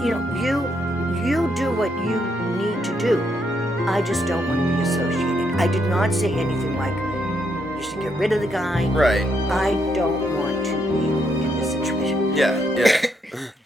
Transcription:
Already playing: grand piano F2, cello section F2, viola section G#3 G#4, violin section G#4 G#5, oboe F5
0.28 grand piano C3, viola section F3 F4, violin section G4 C6
0.64 viola section G#3 G#4, grand piano C4, violin section F4 G#5
0.99 viola section F3 F4, grand piano F4, violin section C6
1.35 viola section G#3 G#4, grand piano G#4, violin section G#4 G#5, oboe C5
1.70 viola section F3 F4, grand piano F4, violin section C6
2.04 grand piano A#2, cello section A#2, viola section G#3 G#4, violin section G4, oboe A#4
2.08 violin section A#5
2.39 grand piano F3, viola section F3 A#4, violin section F4 C#6
2.74 viola section G#3 G#4, grand piano C#4, violin section D#4 A#5, oboe C5
2.83 oboe A#4
2.92 oboe G#4
2.99 oboe A#4
3.08 viola section F3 A#4, grand piano F4, oboe G#4, violin section C#6
3.41 viola section G#3 G#4, violin section C#4 A#5, grand piano G#4, oboe A#4
3.77 viola section F3 A#4, grand piano F4, oboe C5, violin section C#6
4.10 grand piano F2, cello section F2, viola section D#3 G#4, violin section F4 F6, oboe D5
4.45 grand piano C3, viola section F3 F4, violin section G#4 D#6
4.80 viola section D#3 G#4, grand piano D#4, violin section F4 F6
5.15 viola section F3 F4, violin section D#4 D#6, grand piano F4, oboe C5
5.51 grand piano G2, cello section G2, viola section G3 G#4, violin section D4 B5, oboe B4
5.92 viola section F3 G4, grand piano F4 G#4, violin section D6
6.30 grand piano C2, cello section C3, viola section G3 G4, violin section D#4 D#6, oboe C5
6.72 grand piano G2, viola section D#3 D#4, violin section C6
7.13 cello section F3, viola section G3 G4, grand piano C4, violin section D#6
7.54 cello section D#3, viola section D#3 D#4, grand piano D#4, violin section C6
7.94 cello section D3, viola section G3 G4, grand piano G4, violin section D#6
8.35 cello section C3, viola section D#3 D#4, grand piano D#4, violin section C6
8.73 double bass section C2, tuba C2, cello section C2, grand piano C2, timpani C3, french horn section G3 D#4, viola section G3 D#4, clarinet G4, violin section G5 C6
8.93 grand piano G4, violin section C6
9.12 grand piano C5, violin section D#6
9.31 grand piano D#4, violin section G6
9.48 grand piano C5, violin section D#6
9.66 grand piano D#4, violin section C6
9.86 grand piano C5, violin section G5
10.04 grand piano G4, violin section C6
10.20 clarinet F4, grand piano C5, violin section F5 D#6
10.39 grand piano D5, violin section G6
10.56 grand piano C5, violin section D#6
10.72 grand piano G4, violin section C6
10.89 tuba D#2, grand piano D#2, double bass section D#2, cello section D#2, french horn section C4, clarinet D#4, viola section G4, violin section D#5 G5
11.07 grand piano G4, violin section C6
11.26 grand piano C5, violin section D#6
11.43 grand piano D#4, violin section G6
11.61 grand piano C5, violin section D#6
11.80 grand piano D#4, violin section C6
11.98 clarinet G4, grand piano C5, violin section G5
12.19 grand piano G4, violin section C6
12.38 grand piano C5, clarinet C5, violin section C6 D#6
12.58 grand piano D5, violin section G6
12.75 grand piano C5, violin section D#6

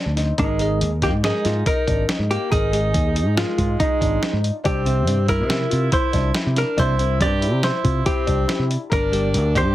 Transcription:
Already playing: grand piano D4
0.06 fingered electric bass D2
0.16 grand piano D#4, snare, closed hi-hat
0.38 fingered electric bass G#1, alto saxophone G#3, hollow-body jazz guitar D#4, grand piano A#4, kick, closed hi-hat
0.59 tine electric piano G#3 G#4 A#4 D#5, grand piano G#4, closed hi-hat
0.81 fingered electric bass D#2, closed hi-hat
1.02 alto saxophone A#3, grand piano D#4, hollow-body jazz guitar G4, kick, snare, closed hi-hat
1.14 fingered electric bass G#2
1.23 tine electric piano G#3 G#4 A#4 D#5, grand piano D#4, alto saxophone D#4, hollow-body jazz guitar G#4, snare, closed hi-hat
1.45 fingered electric bass G#2, grand piano F4, snare, closed hi-hat
1.66 grand piano D#4, alto saxophone D#4, hollow-body jazz guitar A#4, kick, closed hi-hat
1.88 fingered electric bass G#1, grand piano D4, kick, closed hi-hat
2.08 grand piano D#4, snare, closed hi-hat
2.19 fingered electric bass G#2
2.31 alto saxophone A#3, hollow-body jazz guitar G4, closed hi-hat
2.50 fingered electric bass G#1, alto saxophone D#4, hollow-body jazz guitar G#4, grand piano A#4, kick, closed hi-hat
2.72 tine electric piano G#3 G#4 A#4 D#5, grand piano G#4, closed hi-hat
2.94 fingered electric bass D#2, kick, closed hi-hat
3.15 grand piano D#4, closed hi-hat
3.26 fingered electric bass G#2
3.36 alto saxophone G#3, tine electric piano G#3 G#4 A#4 D#5, grand piano D#4, hollow-body jazz guitar F4, snare, closed hi-hat
3.58 fingered electric bass G#2, grand piano F4, kick, closed hi-hat
3.79 alto saxophone G#3, grand piano D#4, hollow-body jazz guitar D#4, kick, closed hi-hat
4.00 fingered electric bass G#1, grand piano D4, kick, closed hi-hat
4.22 grand piano D#4, snare, closed hi-hat
4.33 fingered electric bass G#2
4.44 closed hi-hat
4.64 fingered electric bass C2, alto saxophone C4, grand piano D4, hollow-body jazz guitar G4, kick, closed hi-hat
4.85 tine electric piano C3 C4 G4 E5, grand piano C4, closed hi-hat
5.07 fingered electric bass G2, closed hi-hat
5.28 grand piano E4, alto saxophone E4, hollow-body jazz guitar A#4, kick, closed hi-hat
5.40 fingered electric bass C3
5.49 tine electric piano C3 C4 G4 E5, grand piano E4, snare, closed hi-hat
5.70 fingered electric bass C3, grand piano F4, closed hi-hat
5.91 grand piano E4, alto saxophone E4, hollow-body jazz guitar C5, kick, closed hi-hat
6.13 fingered electric bass C2, grand piano D4, kick, snare, closed hi-hat
6.34 grand piano E4, snare, closed hi-hat
6.46 fingered electric bass C3
6.56 alto saxophone D4, hollow-body jazz guitar A#4, snare, closed hi-hat
6.77 fingered electric bass C2, tine electric piano C3 C4 G4 E5, grand piano D4, alto saxophone E4, hollow-body jazz guitar C5, kick, closed hi-hat
6.98 grand piano C4, closed hi-hat
7.20 fingered electric bass G2, alto saxophone G4, hollow-body jazz guitar D5, kick, closed hi-hat
7.41 grand piano E4, closed hi-hat
7.53 fingered electric bass C3
7.63 grand piano E4, alto saxophone E4, hollow-body jazz guitar C5, snare, closed hi-hat
7.84 fingered electric bass C3, grand piano F4, kick, closed hi-hat
8.05 alto saxophone C4, grand piano E4, hollow-body jazz guitar G4, kick, closed hi-hat
8.27 fingered electric bass C2, grand piano D4, kick, closed hi-hat
8.47 grand piano E4, snare, closed hi-hat
8.59 fingered electric bass C3
8.71 closed hi-hat
8.90 fingered electric bass G1, alto saxophone D4, grand piano A#4, hollow-body jazz guitar A#4, kick, closed hi-hat
9.12 tine electric piano G3 G4 A#4 D5, grand piano G4, closed hi-hat
9.34 fingered electric bass D2, closed hi-hat
9.55 grand piano D4, alto saxophone G4, hollow-body jazz guitar C5, kick, closed hi-hat
9.65 fingered electric bass G2

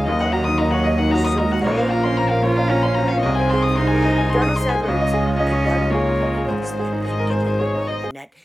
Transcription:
Already playing: analog synth pad D#4, harp D#5
0.06 double bass D#2, grand piano D#2, cello F#3, harp D#4, analog synth pad A#4 D#5, violin D#5
0.19 harp A#4, grand piano D#5, violin F#5
0.32 grand piano F#4, violin A#5
0.44 grand piano D#4, violin D#6
0.58 harp D#4, grand piano D#5, violin A#5
0.71 grand piano C#5, harp D#5, violin F#5
0.84 violin D#5, harp D#5, grand piano D#5
0.98 grand piano D#4, harp D#5, violin F#5
1.11 harp D#4, grand piano F#4, violin A#5
1.25 grand piano D#4, harp A#4, violin D#6
1.38 cello G#3, harp A#4, grand piano D#5, violin A#5
1.50 harp F#4, grand piano F#4, violin F#5
1.64 double bass A#1, grand piano A#1, cello A#3, analog synth pad C#4 C5, harp A#4, violin C#5
1.77 grand piano C5, violin F5, harp F5
1.90 grand piano F4, violin A#5
2.03 grand piano C#4, violin C6
2.17 harp A#4, grand piano C5, violin A#5
2.30 grand piano A#4, violin F5, harp A#5
2.43 cello F4, grand piano C5, violin C#5, harp A#5
2.56 grand piano C#4, violin F5, harp A#5
2.69 cello C#4, grand piano F4, harp A#4, violin A#5
2.82 grand piano C#4, harp F5, violin C6
2.94 grand piano C5, harp F5, violin A#5
3.08 harp C#5, violin F5
3.12 grand piano F4
3.20 double bass C2, cello C4, analog synth pad D#4, harp G#4, violin D#5
3.24 grand piano C2, analog synth pad G#4
3.34 harp D#5, violin G#5
3.39 grand piano C5
3.50 grand piano G#4, violin C6
3.62 violin D#6
3.66 grand piano D#4
3.76 cello D#4, harp G#4, grand piano C5, violin C6
3.87 violin G#5, harp G#5
3.93 grand piano A#4
4.02 violin D#5, harp G#5
4.07 grand piano C5
4.16 violin G#5, harp G#5
4.21 grand piano D#4
4.30 harp G#4, violin C6
4.34 grand piano G#4
4.42 harp D#5, violin D#6
4.48 grand piano D#4
4.56 harp D#5, violin C6
4.61 grand piano C5
4.69 harp C5, violin G#5
4.74 grand piano G#4
4.83 double bass C#2, cello G#3, harp C#4, analog synth pad F4 C#5, violin D#5
4.88 grand piano C#2
4.96 harp G#4
5.01 grand piano D#5
5.14 grand piano G#4
5.26 grand piano F4
5.34 harp C#4, cello C#4, violin D#5
5.39 grand piano D#5
5.50 harp C#5, grand piano C#5
5.64 harp C#5, grand piano D#5
5.78 grand piano F4, harp C#5
5.90 cello A#3, harp C#4, grand piano G#4, violin C#5
6.06 grand piano F4, harp G#4
6.20 harp G#4, grand piano D#5
6.34 harp F4, grand piano G#4
6.47 double bass G#1, grand piano G#2, cello G#3, harp G#4, analog synth pad G#4 C5, violin C5
6.62 grand piano C5, harp D#5
6.79 grand piano G#4
6.92 grand piano D#4
7.03 harp G#4, grand piano C5, violin D#5
7.19 grand piano A#4, harp G#5
7.30 violin C5, grand piano C5, harp G#5
7.46 grand piano D#4, harp G#5
7.59 harp G#4, grand piano G#4, violin C#5
7.75 grand piano D#4, harp D#5
7.87 grand piano C5, violin D#5, harp D#5
8.04 grand piano G#4, harp C5

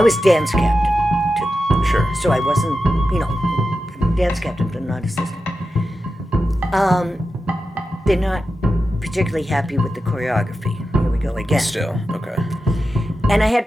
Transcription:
Already playing: piccolo C#6
0.10 taiko low-mid, taiko high
0.24 piccolo C6, taiko low-mid, taiko high
0.40 taiko low-mid, taiko high
0.47 piccolo C6
0.53 piccolo G#5, taiko, taiko low-mid, taiko high, high woodblock
0.69 taiko high
0.83 taiko high
0.97 taiko low-mid, taiko high, high woodblock
1.11 taiko high, high woodblock
1.25 taiko high
1.40 piccolo C#6, taiko high, high woodblock
1.56 taiko high
1.70 taiko, taiko low-mid, taiko mid, taiko high, high woodblock
1.85 taiko high
1.98 piccolo C6, taiko low-mid, taiko mid, taiko high
2.14 taiko high
2.27 piccolo C#6, taiko low-mid, taiko mid, taiko high, high woodblock
2.43 taiko high
2.56 piccolo C6, taiko low-mid, taiko mid
2.65 piccolo C#6
2.71 piccolo C6, taiko high
2.82 piccolo C#6, taiko, taiko low-mid, taiko mid, taiko high
2.86 piccolo C6, high woodblock
2.97 piccolo C#6, taiko low-mid, taiko mid
3.04 piccolo C6
3.13 piccolo C#6, taiko low-mid, taiko mid, taiko high
3.20 piccolo C6
3.28 piccolo C#6, taiko low-mid, taiko mid, taiko high, high woodblock
3.37 piccolo C6
3.43 taiko high, high woodblock
3.58 taiko low-mid, taiko mid, taiko high
3.72 taiko high, high woodblock
3.88 taiko high
4.01 taiko, taiko low-mid, taiko high, high woodblock
4.30 taiko rim, taiko high
4.45 taiko high, high woodblock
4.59 taiko low-mid, taiko high, high woodblock
4.88 taiko low-mid, taiko high
5.03 taiko low-mid, taiko high
5.18 taiko rim, taiko high, high woodblock
5.46 taiko rim, taiko high, high woodblock
5.61 taiko high, high woodblock
5.75 taiko low-mid, taiko high, high woodblock
6.04 taiko high, high woodblock
6.20 taiko high
6.32 taiko, taiko mid, taiko high, high woodblock
6.62 taiko rim, taiko high
6.75 taiko high, high woodblock
6.91 taiko mid, taiko high, high woodblock
7.20 taiko mid, taiko high
7.35 taiko mid
7.48 taiko rim, taiko high, high woodblock
7.77 taiko rim, taiko high, high woodblock
7.92 taiko high, high woodblock
8.06 taiko, taiko mid, taiko high, high woodblock
8.34 taiko high, high woodblock
8.49 taiko high
8.63 taiko, taiko low-mid, taiko high, high woodblock
8.92 taiko low-mid, taiko high
9.06 taiko low-mid, taiko high, high woodblock
9.21 taiko low-mid, taiko high, high woodblock
9.50 taiko low-mid, taiko high
9.64 taiko high
9.78 taiko low-mid, taiko high, high woodblock
10.06 taiko low-mid, taiko high, high woodblock
10.22 taiko high, high woodblock
10.36 taiko low-mid, taiko high, high woodblock
10.65 taiko low-mid, taiko high, high woodblock
10.81 taiko high
10.94 taiko, taiko low-mid, taiko mid, taiko high, high woodblock
11.24 taiko high
11.37 taiko high, high woodblock
11.51 taiko low-mid, taiko mid, taiko high, high woodblock
11.80 taiko low-mid, taiko mid, taiko high
11.94 taiko low-mid, taiko mid, taiko high
12.09 taiko high, high woodblock
12.37 taiko low-mid, taiko mid, taiko high, high woodblock
12.52 taiko high, high woodblock
12.67 taiko, taiko low-mid, taiko mid, taiko high, high woodblock
12.95 taiko low-mid, taiko mid, taiko high, high woodblock
13.10 taiko high
13.24 taiko, taiko low-mid, taiko high, high woodblock

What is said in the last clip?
was dance captain. Sure. So I wasn't, you know, dance captain, but not assistant. Um, they're not particularly happy with the choreography. Here we go again. Still. Okay. And I had